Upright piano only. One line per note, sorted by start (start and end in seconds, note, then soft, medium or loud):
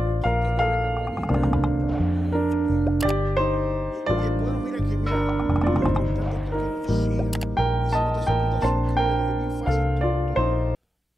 0.00 3.07 F4 medium
0.00 3.07 C5 medium
0.00 3.02 D5 medium
0.24 0.58 A#4 medium
0.24 0.57 F5 medium
0.59 1.96 A4 medium
0.59 1.95 F5 loud
1.29 1.76 A#3 soft
1.29 1.76 C4 soft
1.29 1.77 D4 medium
2.32 3.01 D4 medium
2.32 2.99 A#4 medium
3.02 3.37 G4 medium
3.02 3.39 D5 medium
3.37 4.05 D#4 medium
3.37 4.10 C5 loud
4.06 4.55 G3 soft
4.06 4.55 A#3 soft
4.06 4.56 D4 medium
4.06 5.10 F4 medium
4.06 5.16 D5 loud
5.11 5.63 D4 medium
5.11 5.67 A#4 medium
5.64 5.83 F4 medium
5.64 5.81 D5 medium
5.82 6.50 D#4 medium
5.82 6.55 C5 medium
6.52 6.88 D#4 soft
6.52 7.19 A#4 medium
6.88 7.35 G3 soft
6.88 7.35 A#3 soft
6.88 7.35 D#4 soft
7.57 7.91 A#4 medium
7.57 7.93 G5 medium
7.93 8.26 D#5 medium
7.93 8.29 A5 medium
8.27 8.61 A#4 medium
8.27 8.60 G5 medium
8.62 9.09 A#3 soft
8.62 9.10 C4 soft
8.62 9.10 D4 medium
8.62 8.96 C5 medium
8.62 8.98 A5 medium
8.97 9.64 A#4 medium
8.97 9.63 G5 medium
9.66 10.00 A4 medium
9.66 10.03 F5 medium
10.01 10.35 F4 medium
10.01 10.38 D5 medium
10.36 10.75 D#4 medium
10.36 10.75 C5 medium